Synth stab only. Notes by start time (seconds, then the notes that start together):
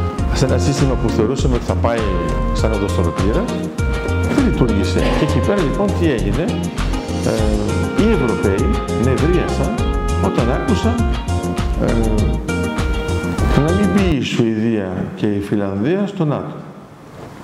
0.18 A#3 C#4 F4 A#4
1.08 A#3 C#4 F4 A#4
2.13 A#3 C#4 F4 A#4
2.28 A#3 D#4 G4 A#4
3.48 A#3 D#4 G4 A#4
4.53 A#3 D#4 G4 A#4
4.98 C4 D#4 G#4 A#4
5.88 C4 D#4 G#4 A#4
6.93 C4 D#4 G#4 A#4
7.38 G#3 C4 F4 G#4
7.83 G#3 C4 F4 G4
9.48 G#3 C4 F4 G#4
9.78 A#3 C#4 F4 A#4
10.23 A#3 C#4 F4 A#4
11.88 A#3 D#4 G4 A#4
12.63 A#3 D#4 G4 A#4